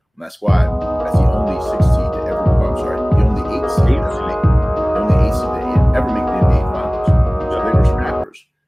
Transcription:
0.48 1.31 G#3 medium
0.48 kick medium
0.48 shaker soft
0.67 1.06 B3 medium
0.67 shaker soft
0.81 1.80 D#4 medium
0.81 shaker medium
1.00 1.98 A#3 medium
1.00 shaker soft
1.14 2.45 F#3 medium
1.14 kick medium
1.14 shaker soft
1.33 1.46 G#3 medium
1.33 shaker soft
1.47 1.64 G#3 medium
1.47 shaker medium
1.65 2.77 G#3 medium
1.65 shaker soft
1.80 2.12 D#4 medium
1.80 kick medium
1.80 shaker soft
1.98 2.31 A#3 medium
1.98 shaker soft
2.13 3.44 D#4 medium
2.13 shaker medium
2.31 2.70 A#3 medium
2.31 shaker soft
2.46 3.76 F#3 medium
2.46 kick medium
2.46 shaker soft
2.64 2.96 B3 medium
2.64 shaker soft
2.79 3.10 G#3 medium
2.79 shaker medium
2.97 3.29 B3 medium
2.97 shaker soft
3.11 3.95 G#3 medium
3.11 kick medium
3.11 shaker soft
3.30 3.69 B3 medium
3.30 shaker soft
3.44 4.43 D#4 medium
3.44 shaker medium
3.63 4.62 A#3 medium
3.63 shaker soft
3.77 5.08 F#3 medium
3.77 kick loud
3.77 shaker soft
3.96 4.09 G#3 medium
3.96 shaker soft
4.11 4.28 G#3 medium
4.11 shaker medium
4.29 5.41 G#3 medium
4.29 shaker soft
4.44 4.76 D#4 medium
4.44 kick loud
4.44 shaker soft
4.62 4.95 A#3 medium
4.62 shaker soft
4.77 6.08 D#4 medium
4.77 shaker medium
4.95 5.34 A#3 loud
4.95 shaker soft
5.10 6.40 F#3 medium
5.10 kick loud
5.10 shaker soft
5.28 5.61 B3 medium
5.28 shaker soft
5.42 5.74 G#3 medium
5.42 shaker medium
5.61 5.94 B3 medium
5.61 shaker soft
5.75 6.59 G#3 medium
5.75 kick medium
5.75 shaker soft
5.94 6.33 B3 medium
5.94 shaker soft
6.08 7.07 D#4 medium
6.08 shaker medium
6.27 7.25 A#3 medium
6.27 shaker soft
6.41 7.72 F#3 medium
6.41 kick loud
6.41 shaker soft
6.60 6.73 G#3 medium
6.60 shaker soft
6.74 6.92 G#3 medium
6.74 shaker medium
6.93 8.05 G#3 medium
6.93 shaker soft
7.07 7.40 D#4 medium
7.07 kick loud
7.07 shaker soft
7.26 7.58 A#3 medium
7.26 shaker soft
7.40 8.24 D#4 medium
7.40 shaker medium
7.59 7.98 A#3 medium
7.59 shaker soft
7.73 8.24 F#3 medium
7.73 kick loud
7.73 shaker soft
7.92 8.24 B3 medium
7.92 shaker soft
8.06 8.24 G#3 medium
8.06 shaker medium

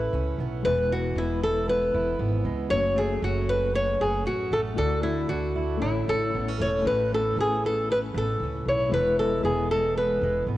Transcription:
0.00 0.11 A1 medium
0.00 0.64 A2 medium
0.00 0.59 A3 medium
0.00 0.12 C#4 medium
0.00 0.63 C#4 soft
0.00 0.60 E4 soft
0.00 1.43 E4 medium
0.00 0.36 B4 medium
0.00 0.61 B4 medium
0.13 0.37 C#2 medium
0.13 0.71 C#4 medium
0.38 0.62 B1 medium
0.38 0.91 B3 medium
0.63 1.12 E1 medium
0.63 2.70 E2 medium
0.63 2.66 G#3 medium
0.63 2.67 B3 medium
0.63 2.68 E4 medium
0.63 0.91 B4 medium
0.67 2.68 B4 medium
0.92 2.44 G#3 medium
0.92 1.18 F#4 medium
1.16 1.90 E1 medium
1.16 1.67 B3 medium
1.16 1.43 E4 medium
1.43 1.93 E4 medium
1.43 1.67 A4 medium
1.68 2.18 B3 medium
1.68 2.42 B4 medium
1.94 2.18 E1 medium
1.94 2.77 E4 medium
2.19 2.43 G#1 medium
2.19 2.77 B3 medium
2.45 2.69 C#2 medium
2.45 2.77 G#3 medium
2.70 3.19 F#1 loud
2.70 4.78 F#2 medium
2.70 4.73 A3 medium
2.70 4.74 C#4 medium
2.70 4.74 F#4 medium
2.70 2.97 C#5 medium
2.70 4.75 C#5 medium
2.96 4.51 A3 medium
2.96 3.22 G#4 medium
3.22 3.96 F#1 medium
3.22 3.73 C#4 medium
3.22 3.50 F#4 medium
3.49 4.00 F#4 medium
3.49 3.75 B4 medium
3.74 4.24 C#4 medium
3.74 3.99 C#5 medium
4.01 4.24 F#1 medium
4.01 4.84 F#4 medium
4.01 4.26 G#4 medium
4.25 4.49 A1 medium
4.25 4.83 C#4 medium
4.25 4.53 F#4 medium
4.51 4.75 A1 medium
4.51 5.04 A3 medium
4.51 4.60 A4 medium
4.74 5.25 D2 medium
4.74 5.81 D3 medium
4.74 5.76 A3 medium
4.74 5.78 E4 medium
4.74 5.79 F#4 medium
4.74 5.03 A4 medium
4.78 5.80 D5 medium
5.03 6.38 A3 soft
5.03 5.28 E4 medium
5.29 5.77 D2 medium
5.29 5.87 D4 medium
5.29 5.81 F#4 medium
5.56 6.08 E4 medium
5.78 6.81 A3 medium
5.78 6.82 C#4 medium
5.78 6.83 E4 medium
5.82 6.05 A1 medium
5.82 6.84 A2 medium
5.82 6.30 E4 medium
5.82 6.83 C#5 medium
6.08 6.31 A1 medium
6.08 8.68 E4 medium
6.08 6.56 A4 medium
6.34 6.58 A1 medium
6.34 6.48 B3 medium
6.48 6.91 C#4 soft
6.60 6.83 E1 medium
6.60 7.12 A3 soft
6.60 6.87 C#5 medium
6.82 7.33 A1 medium
6.82 8.92 A2 medium
6.82 8.87 A3 medium
6.82 8.87 C#4 medium
6.82 8.88 E4 medium
6.86 8.89 B4 medium
6.86 7.13 B4 medium
7.12 7.65 B3 medium
7.12 7.39 A4 medium
7.36 8.10 A1 medium
7.36 7.89 C#4 medium
7.41 7.65 G#4 medium
7.65 8.16 B3 soft
7.65 7.88 A4 medium
7.90 8.41 C#4 medium
7.90 7.98 B4 medium
8.14 8.38 A1 medium
8.14 9.19 B3 soft
8.14 8.68 A4 medium
8.40 8.64 C#2 medium
8.40 8.99 C#4 medium
8.65 8.89 B1 medium
8.65 10.57 E4 medium
8.65 8.93 C#5 medium
8.89 9.40 E1 medium
8.89 10.57 G#3 medium
8.89 10.57 B3 soft
8.89 10.57 E4 medium
8.89 10.57 B4 medium
8.93 10.57 E2 medium
8.93 9.19 B4 medium
9.19 9.70 G#3 medium
9.19 9.43 A4 medium
9.43 10.17 E1 medium
9.43 9.96 B3 medium
9.43 9.68 G#4 medium
9.71 10.22 G#3 medium
9.71 9.97 A4 medium
9.97 10.47 B3 medium
9.97 10.45 B4 medium
10.21 10.45 E1 medium
10.21 10.57 G#3 medium
10.47 10.57 G#1 medium
10.47 10.57 B3 medium

